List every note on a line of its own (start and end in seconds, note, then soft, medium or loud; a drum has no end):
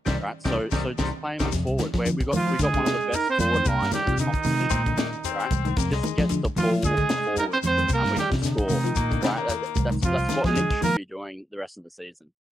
0.05 0.16 C2 medium
0.05 0.14 C3 medium
0.05 0.14 D#3 medium
0.05 0.14 G3 medium
0.05 0.14 C4 medium
0.05 0.14 D#4 medium
0.05 0.14 G4 medium
0.05 kick medium
0.05 snare medium
0.05 low conga medium
0.05 shekere medium
0.44 0.57 C2 medium
0.44 0.55 C3 medium
0.44 0.55 D#3 medium
0.44 0.55 G3 medium
0.44 0.55 C4 medium
0.44 0.55 D#4 medium
0.44 0.54 G4 medium
0.44 kick medium
0.44 snare medium
0.44 low conga medium
0.44 shekere medium
0.71 0.83 C2 medium
0.71 0.81 C3 medium
0.71 0.81 D#3 medium
0.71 0.82 G3 medium
0.71 0.82 C4 medium
0.71 0.82 D#4 medium
0.71 0.82 G4 medium
0.71 kick medium
0.71 snare medium
0.71 low conga loud
0.71 shekere medium
0.98 1.10 C2 medium
0.98 1.08 C3 medium
0.98 1.08 D#3 medium
0.98 1.08 G3 medium
0.98 1.09 C4 medium
0.98 1.09 D#4 medium
0.98 1.09 G4 medium
0.98 kick medium
0.98 snare medium
0.98 low conga medium
0.98 shekere medium
1.40 1.50 C2 medium
1.40 1.48 C3 medium
1.40 1.48 D#3 medium
1.40 1.48 G3 medium
1.40 1.48 C4 medium
1.40 1.48 D#4 medium
1.40 1.48 G4 medium
1.40 kick medium
1.40 snare medium
1.40 low conga medium
1.40 shekere medium
1.52 1.64 F2 medium
1.52 1.67 C3 medium
1.52 kick medium
1.52 snare soft
1.52 closed hi-hat medium
1.52 shekere medium
1.67 1.76 C2 medium
1.67 closed hi-hat soft
1.67 shekere soft
1.79 1.87 D#3 medium
1.79 snare soft
1.79 closed hi-hat medium
1.79 high conga medium
1.79 low conga medium
1.79 shekere medium
1.94 2.00 F3 medium
1.94 2.14 F3 medium
1.94 kick medium
1.94 snare soft
1.94 shekere soft
2.05 2.20 D3 medium
2.05 closed hi-hat medium
2.05 low conga medium
2.05 shekere medium
2.21 muted fingered electric bass stroke soft
2.21 kick medium
2.21 closed hi-hat soft
2.21 shekere soft
2.31 2.40 D#3 medium
2.31 2.53 F3 medium
2.31 open hi-hat medium
2.31 high conga medium
2.31 low conga medium
2.31 shekere medium
2.36 2.59 F3 medium
2.36 2.59 F4 medium
2.47 2.62 F3 medium
2.47 shekere soft
2.59 2.79 D3 medium
2.59 3.17 G#3 medium
2.59 3.16 G#4 loud
2.59 kick medium
2.59 snare soft
2.59 closed hi-hat medium
2.59 high conga medium
2.59 shekere medium
2.73 2.80 D3 medium
2.73 kick medium
2.73 closed hi-hat soft
2.73 shekere soft
2.85 3.00 C3 medium
2.85 snare medium
2.85 closed hi-hat medium
2.85 high conga loud
2.85 shekere medium
3.00 shekere soft
3.13 3.28 D#4 medium
3.13 3.28 A#4 loud
3.13 closed hi-hat medium
3.13 shekere medium
3.27 3.39 C4 medium
3.27 3.40 C5 loud
3.27 shekere soft
3.39 3.59 F2 loud
3.39 3.68 C4 medium
3.39 3.69 C5 loud
3.39 closed hi-hat medium
3.39 high conga medium
3.39 low conga medium
3.39 shekere medium
3.54 3.60 D#3 medium
3.54 closed hi-hat soft
3.54 high conga medium
3.54 shekere soft
3.65 3.77 C2 medium
3.65 3.80 C3 loud
3.65 3.93 A#3 medium
3.65 3.93 A#4 loud
3.65 kick medium
3.65 closed hi-hat medium
3.65 shekere medium
3.80 3.90 G2 medium
3.80 snare soft
3.80 closed hi-hat soft
3.80 shekere soft
3.91 4.00 D#3 medium
3.91 4.17 G3 medium
3.91 4.17 G4 medium
3.91 snare soft
3.91 closed hi-hat medium
3.91 high conga medium
3.91 low conga medium
3.91 shekere medium
4.06 4.27 C3 loud
4.06 4.13 F3 medium
4.06 kick medium
4.06 closed hi-hat soft
4.06 shekere soft
4.17 4.34 D3 medium
4.17 5.48 D#3 medium
4.17 5.48 D#4 medium
4.17 closed hi-hat medium
4.17 shekere medium
4.33 kick medium
4.33 closed hi-hat soft
4.33 shekere soft
4.43 4.65 C3 loud
4.43 4.53 D#3 medium
4.43 open hi-hat medium
4.43 high conga medium
4.43 low conga medium
4.43 shekere medium
4.59 4.75 F3 medium
4.59 closed hi-hat soft
4.59 shekere soft
4.70 4.92 A#2 medium
4.70 4.83 C4 loud
4.70 kick medium
4.70 closed hi-hat medium
4.70 high conga medium
4.70 shekere medium
4.86 4.93 D3 medium
4.86 kick medium
4.86 closed hi-hat soft
4.86 shekere soft
4.97 5.13 A#2 medium
4.97 5.09 A#3 medium
4.97 snare medium
4.97 closed hi-hat medium
4.97 high conga loud
4.97 shekere medium
5.13 shekere soft
5.24 5.79 C4 loud
5.24 closed hi-hat medium
5.24 shekere medium
5.39 closed hi-hat soft
5.39 shekere soft
5.51 5.71 C2 loud
5.51 kick medium
5.51 closed hi-hat medium
5.51 high conga medium
5.51 low conga medium
5.51 shekere medium
5.65 5.72 D#3 medium
5.65 closed hi-hat soft
5.65 high conga medium
5.65 shekere soft
5.77 5.89 F2 medium
5.77 5.92 C3 medium
5.77 5.92 A#3 loud
5.77 kick medium
5.77 snare soft
5.77 closed hi-hat medium
5.77 shekere medium
5.91 6.00 C2 medium
5.91 6.42 G#3 medium
5.91 snare soft
5.91 closed hi-hat soft
5.91 shekere soft
6.03 6.12 D#3 medium
6.03 closed hi-hat medium
6.03 high conga loud
6.03 shekere medium
6.18 6.25 F3 medium
6.18 6.39 F3 medium
6.18 kick medium
6.18 snare soft
6.18 high conga medium
6.18 shekere soft
6.29 6.45 D3 medium
6.29 closed hi-hat medium
6.29 shekere medium
6.45 kick medium
6.45 closed hi-hat soft
6.45 shekere soft
6.56 6.65 D#3 medium
6.56 6.77 F3 medium
6.56 6.71 F3 medium
6.56 6.70 F4 medium
6.56 open hi-hat medium
6.56 high conga medium
6.56 low conga medium
6.56 shekere medium
6.71 6.86 F3 medium
6.71 shekere soft
6.82 7.03 D3 medium
6.82 7.34 G#4 loud
6.82 kick medium
6.82 closed hi-hat medium
6.82 shekere medium
6.87 7.35 G#3 medium
6.97 7.04 D3 medium
6.97 kick medium
6.97 closed hi-hat soft
6.97 shekere soft
7.09 7.24 C3 medium
7.09 snare medium
7.09 closed hi-hat medium
7.09 high conga medium
7.09 shekere medium
7.24 shekere soft
7.37 7.45 D#4 medium
7.37 7.45 A#4 loud
7.37 closed hi-hat medium
7.37 shekere medium
7.51 7.58 C4 medium
7.51 7.58 C5 loud
7.51 shekere soft
7.62 7.84 F2 medium
7.62 7.89 C5 loud
7.62 closed hi-hat medium
7.62 high conga medium
7.62 low conga medium
7.62 shekere medium
7.67 7.90 C4 medium
7.77 7.84 D#3 medium
7.77 closed hi-hat soft
7.77 high conga medium
7.77 shekere soft
7.88 8.01 C2 loud
7.88 8.04 C3 medium
7.88 kick medium
7.88 closed hi-hat medium
7.88 shekere medium
7.93 8.17 A#3 medium
7.93 8.16 A#4 loud
8.04 8.14 G2 medium
8.04 snare soft
8.04 closed hi-hat soft
8.04 shekere soft
8.15 8.23 D#3 medium
8.15 8.30 G4 medium
8.15 closed hi-hat medium
8.15 high conga medium
8.15 low conga medium
8.15 shekere medium
8.19 8.32 G3 medium
8.19 snare soft
8.30 8.52 C3 loud
8.30 8.37 F3 medium
8.30 kick medium
8.30 snare soft
8.30 closed hi-hat soft
8.30 shekere soft
8.42 8.57 D3 medium
8.42 9.73 D#4 medium
8.42 snare soft
8.42 closed hi-hat medium
8.42 shekere medium
8.47 9.74 D#3 medium
8.58 kick medium
8.58 closed hi-hat soft
8.58 shekere soft
8.68 8.90 C3 medium
8.68 8.77 D#3 medium
8.68 open hi-hat medium
8.68 high conga medium
8.68 low conga medium
8.68 shekere medium
8.84 8.99 F3 medium
8.84 closed hi-hat soft
8.84 shekere soft
8.95 9.17 A#2 medium
8.95 9.21 A#3 loud
8.95 kick medium
8.95 closed hi-hat medium
8.95 shekere medium
9.10 9.17 D3 medium
9.10 kick medium
9.10 closed hi-hat soft
9.10 shekere soft
9.22 9.38 C3 medium
9.22 9.30 G3 medium
9.22 snare medium
9.22 closed hi-hat medium
9.22 high conga medium
9.22 shekere medium
9.37 9.48 A#3 medium
9.37 shekere soft
9.49 9.88 A#3 medium
9.49 closed hi-hat medium
9.49 shekere medium
9.63 closed hi-hat soft
9.63 shekere soft
9.75 9.97 C2 medium
9.75 kick medium
9.75 closed hi-hat soft
9.75 high conga medium
9.75 low conga medium
9.75 shekere medium
9.90 9.97 D#3 medium
9.90 closed hi-hat soft
9.90 high conga medium
9.90 shekere soft
10.02 10.14 F2 medium
10.02 10.18 C3 medium
10.02 10.43 F3 medium
10.02 10.42 F4 medium
10.02 kick medium
10.02 closed hi-hat medium
10.02 shekere medium
10.17 10.27 C2 medium
10.17 closed hi-hat soft
10.17 shekere soft
10.29 10.37 D#3 medium
10.29 snare soft
10.29 closed hi-hat medium
10.29 high conga loud
10.29 shekere medium
10.43 10.50 F3 medium
10.43 10.65 F3 loud
10.43 10.81 G#3 medium
10.43 10.81 G#4 medium
10.43 kick medium
10.43 snare soft
10.43 shekere soft
10.54 10.70 D3 medium
10.54 closed hi-hat medium
10.54 shekere medium
10.71 muted fingered electric bass stroke soft
10.71 kick medium
10.71 closed hi-hat soft
10.71 shekere soft
10.81 10.90 D#3 medium
10.81 10.97 F3 medium
10.81 10.97 A#3 medium
10.81 10.97 A#4 loud
10.81 open hi-hat medium
10.81 high conga medium
10.81 low conga medium
10.81 shekere medium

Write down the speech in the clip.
right? So so just play him up forward. Where we got we got one of the best forward lines in the competition, right? Just get the ball forward, and we can score, right? That's that's what Nick should be doing the rest of the season.